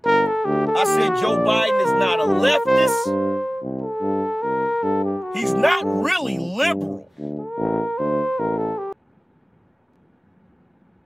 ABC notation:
X:1
M:9/8
L:1/16
Q:3/8=101
K:none
V:1 name="Trumpet"
_B2 A2 G2 A2 G2 ^F2 d2 c2 c2 | _B2 A2 G/2 ^F/2 G B2 c2 B2 c6 | z2 A6 _B4 A2 G2 ^F2 | G4 A2 z12 |
z2 _B6 c4 B2 A2 G2 |]
V:2 name="Tuba" clef=bass
G,,,4 D,,4 _E,,4 _B,,,6 | C,,4 G,,4 C,,4 G,,6 | C,,4 G,,4 C,,4 G,,6 | C,,4 G,,4 C,,4 G,,6 |
D,,4 A,,,4 D,,4 A,,,6 |]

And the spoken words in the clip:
I said Joe Biden is not a leftist. He's not really liberal.